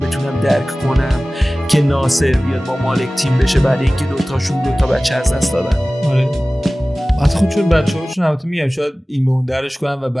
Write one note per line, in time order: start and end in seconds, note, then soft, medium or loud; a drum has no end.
0.00 0.12 E2 loud
0.00 2.31 D3 medium
0.00 0.31 E3 medium
0.00 1.99 E3 medium
0.00 2.31 G#3 medium
0.00 0.31 B3 medium
0.00 2.31 B3 medium
0.00 1.99 D4 medium
0.00 0.16 E4 medium
0.00 2.30 E4 medium
0.00 4.76 E4 medium
0.00 0.16 G#4 medium
0.00 0.32 G#4 medium
0.00 1.99 G#4 medium
0.00 0.17 D5 medium
0.00 0.32 D5 medium
0.00 2.30 D5 medium
0.00 2.30 G#5 medium
0.19 closed hi-hat medium
0.33 0.58 G#2 medium
0.33 1.49 E3 medium
0.33 1.50 B3 medium
0.33 1.50 G#4 medium
0.33 1.50 D5 medium
0.33 muted clean electric guitar stroke soft
0.50 snare loud
0.50 closed hi-hat medium
0.65 muted clean electric guitar stroke soft
0.80 0.93 B2 medium
0.80 0.98 E4 medium
0.80 0.96 G#4 medium
0.80 0.95 D5 medium
0.80 closed hi-hat medium
0.96 1.31 E3 loud
0.96 muted clean electric guitar stroke soft
0.96 kick medium
1.11 muted clean electric guitar stroke soft
1.11 kick medium
1.11 closed hi-hat medium
1.26 muted clean electric guitar stroke soft
1.41 1.65 E2 medium
1.41 kick medium
1.41 closed hi-hat medium
1.56 1.69 E4 medium
1.56 1.70 G#4 medium
1.56 1.72 D5 medium
1.71 1.89 E4 medium
1.71 1.88 G#4 medium
1.71 1.88 E5 medium
1.71 muted fingered electric bass stroke soft
1.71 snare loud
1.71 closed hi-hat medium
1.88 2.00 E2 medium
1.88 muted clean electric guitar stroke soft
2.02 2.31 E3 medium
2.02 2.31 B3 medium
2.02 2.17 E4 medium
2.02 2.32 G#4 medium
2.02 2.17 G#4 medium
2.02 2.32 B4 medium
2.02 2.17 E5 medium
2.02 snare soft
2.02 closed hi-hat medium
2.18 2.31 E2 medium
2.18 muted clean electric guitar stroke soft
2.33 2.57 F#2 loud
2.33 4.77 C#3 medium
2.33 2.77 F#3 medium
2.33 4.44 F#3 medium
2.33 4.77 F#3 medium
2.33 4.77 A#3 medium
2.33 2.77 C#4 medium
2.33 2.62 E4 medium
2.33 4.44 E4 medium
2.33 4.75 F#4 medium
2.33 2.40 G4 medium
2.33 4.45 A#4 medium
2.33 2.62 A#4 medium
2.33 2.62 C#5 medium
2.33 4.75 E5 medium
2.33 2.77 E5 loud
2.33 4.75 A#5 medium
2.33 kick loud
2.33 closed hi-hat medium
2.40 2.78 A#4 medium
2.65 closed hi-hat medium
2.78 3.03 A#2 medium
2.78 3.95 F#3 medium
2.78 3.95 C#4 medium
2.78 3.95 A#4 medium
2.78 2.86 D#5 medium
2.78 muted clean electric guitar stroke soft
2.87 3.99 E5 loud
2.95 snare loud
2.95 closed hi-hat medium
3.10 muted clean electric guitar stroke soft
3.25 3.38 B2 medium
3.25 3.43 E4 medium
3.25 3.40 A#4 medium
3.25 3.40 C#5 medium
3.25 closed hi-hat medium
3.41 3.77 F#3 loud
3.41 muted clean electric guitar stroke soft
3.41 kick loud
3.56 muted clean electric guitar stroke soft
3.56 kick medium
3.56 closed hi-hat medium
3.72 muted clean electric guitar stroke soft
3.86 4.11 F#2 medium
3.86 4.06 E4 medium
3.86 4.02 A#4 medium
3.86 4.01 C#5 medium
3.86 kick loud
3.86 closed hi-hat medium
4.02 muted clean electric guitar stroke soft
4.17 muted clean electric guitar stroke soft
4.17 muted fingered electric bass stroke soft
4.17 snare loud
4.17 closed hi-hat medium
4.33 4.46 F#2 medium
4.33 muted clean electric guitar stroke soft
4.48 4.77 F#3 medium
4.48 4.78 C#4 medium
4.48 4.78 A#4 medium
4.48 4.78 E5 medium
4.48 4.81 F#5 loud
4.48 closed hi-hat medium
4.63 4.76 A#1 medium
4.63 4.82 E4 medium
4.63 4.82 A#4 medium
4.63 4.82 C#5 medium
4.63 closed hi-hat medium
4.79 5.03 B1 loud
4.79 5.08 B2 medium
4.79 7.22 D3 medium
4.79 7.23 A3 medium
4.79 5.09 B3 medium
4.79 8.13 B3 medium
4.79 7.23 F#4 medium
4.79 5.09 A4 medium
4.79 6.91 B4 medium
4.79 5.09 D5 medium
4.79 5.75 E5 loud
4.79 6.91 B5 loud
4.79 kick loud
4.79 crash medium
5.10 5.24 B2 medium
5.10 5.24 B3 medium
5.10 5.25 A4 medium
5.10 5.26 E5 medium
5.10 closed hi-hat medium
5.25 5.49 D2 medium
5.25 6.41 B2 medium
5.25 6.41 B3 medium
5.25 6.41 A4 medium
5.25 6.42 D5 medium
5.25 kick medium
5.42 snare loud
5.42 closed hi-hat loud
5.72 5.84 F#2 medium
5.72 6.99 D5 medium
5.72 kick medium
5.72 closed hi-hat medium
5.88 6.22 B2 loud
6.03 closed hi-hat medium
6.33 6.57 B1 medium
6.33 closed hi-hat medium
6.63 muted fingered electric bass stroke soft
6.63 snare loud
6.63 closed hi-hat loud
6.80 6.91 B1 medium
6.95 7.10 F#5 medium
6.95 snare soft
6.95 open hi-hat medium
7.09 7.21 D2 medium
7.09 kick medium
7.24 7.49 E2 loud
7.24 8.13 D3 medium
7.24 7.53 E3 medium
7.24 8.13 G#3 medium
7.24 8.13 E4 medium
7.24 7.54 E4 medium
7.24 7.54 G#4 medium
7.24 8.13 G#4 loud
7.24 7.54 D5 medium
7.24 8.13 G#5 loud
7.24 kick loud
7.24 closed hi-hat medium
7.28 7.84 E5 medium
7.55 7.69 E3 medium
7.55 7.70 E4 medium
7.55 7.70 G#4 medium
7.55 7.71 B4 medium
7.55 closed hi-hat medium
7.71 7.95 G#2 loud
7.71 8.13 E3 medium
7.71 8.13 E4 medium
7.71 7.78 F#4 medium
7.71 8.13 E5 medium
7.71 kick medium
7.79 8.13 G#4 medium
7.87 snare loud
7.87 closed hi-hat loud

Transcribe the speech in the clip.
بتونم درک کنم که ناصر بیاد با مالک تیم بشه بعد. اینکه دوتاشون دوتا بچه از دست دادن. آره. حتی خود چون بچه هاشون البته میگم شاید این به اون درش کنن و به